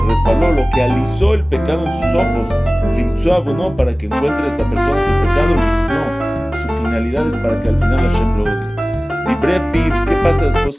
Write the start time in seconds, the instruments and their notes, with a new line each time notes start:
Already playing: upright bass F1
0.09 grand piano A#5
0.25 grand piano G3 A3 E4 A5
0.42 grand piano F5
0.58 grand piano G5
0.73 upright bass A1, grand piano A5
0.89 grand piano G3 C#4 E4 G5
1.22 upright bass D2
1.53 grand piano F3 C4 E4
1.86 grand piano G5
2.02 upright bass G1, grand piano E5
2.18 grand piano A3 A#3 F4 F5
2.34 grand piano A4
2.50 upright bass F1, grand piano D5
2.66 grand piano E5
2.82 grand piano G3 A3 E4
3.30 upright bass A1
3.46 grand piano G3 C#4 E4
3.62 upright bass C#2
3.78 upright bass D2
4.11 grand piano A3 A4 A5, trombone C4
4.27 trombone D4, grand piano F4 F5 F6
4.59 upright bass G1, grand piano A#3 A#4 A#5
4.76 grand piano F4 F5 F6, trombone F4
4.91 grand piano D4 D5 D6, trombone G4
5.07 upright bass F1
5.24 grand piano F4 F5 F6, trombone F4
5.40 grand piano F3 F4 F5
5.56 grand piano A3 A4 A5, trombone E4
5.88 upright bass A1, trombone C#4, grand piano G4 G5 G6
6.20 grand piano E4 E5 E6
6.36 upright bass D2
6.52 grand piano F4 F5 F6
6.68 grand piano A3 A4 A5
6.84 grand piano F4 F5 F6
7.16 upright bass G1, grand piano A#3 A#4 A#5
7.33 grand piano F4 F5 F6
7.49 grand piano D4 D5 D6
7.65 upright bass F1
7.81 grand piano F4 F5 F6
7.98 grand piano F3 F4 F5
8.13 grand piano A3 A4 A5
8.45 upright bass A1, grand piano G4 G5 G6
8.77 grand piano E4 E5 E6
8.93 upright bass D2
9.10 grand piano F4 F5 F6
9.25 grand piano A3 A4 A5, trombone C4
9.42 trombone D4, grand piano F4 F5 F6
9.73 upright bass G1, grand piano A#3 A#4 A#5, trombone E4
9.90 grand piano F4 F5 F6, trombone F4
10.06 grand piano D4 D5 D6, trombone G4
10.22 upright bass F1
10.38 grand piano F4 F5 F6
10.54 grand piano F3 F4 F5, trombone A4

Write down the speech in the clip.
resbaló, lo que alisó el pecado en sus ojos, limtzuab no, para que encuentre esta persona su pecado, lisno, su finalidad es para que al final Hashem lo odie. Dibre piv, ¿qué pasa después